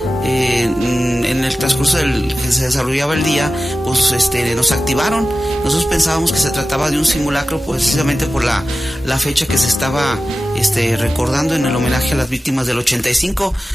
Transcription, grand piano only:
0.01 F3 A#3 C4
0.06 D4 A4
1.59 E3 A#3 C4 C#4 G4
3.10 F3 G#3
3.15 C4 D#4
3.21 G4
4.69 D#3 A3 C4 D4
4.74 F#4
6.28 F3 G3 A#3 C#4 G4
7.81 E3 G#3
7.86 A#3 C4
7.91 G4
8.67 A#4
9.09 G#4
9.49 F3 G#3 C4 D#4 G4
11.61 F3 G#3 C4 D#4 F4

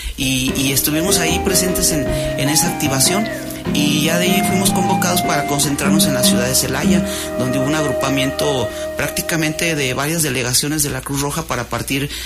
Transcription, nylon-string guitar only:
0.48 D#3 A#3 D4 G4
1.07 A#3 C4 G4
1.26 D#3
1.46 A#3 C4 G4
2.06 C#3 A#3 D#4 F4
2.65 A#3 D#4 F4
2.85 C3
3.05 A#3 D#4 F4
3.65 B2 F3 G#3 D#4
4.25 F3 G#3 D#4
4.45 A#2
4.64 F3 G#3 D#4
5.23 D#3 A#3 D4 G4
5.83 G3 F4
6.03 D#3
6.23 G3 F4
6.81 D#3 G3
6.87 F4

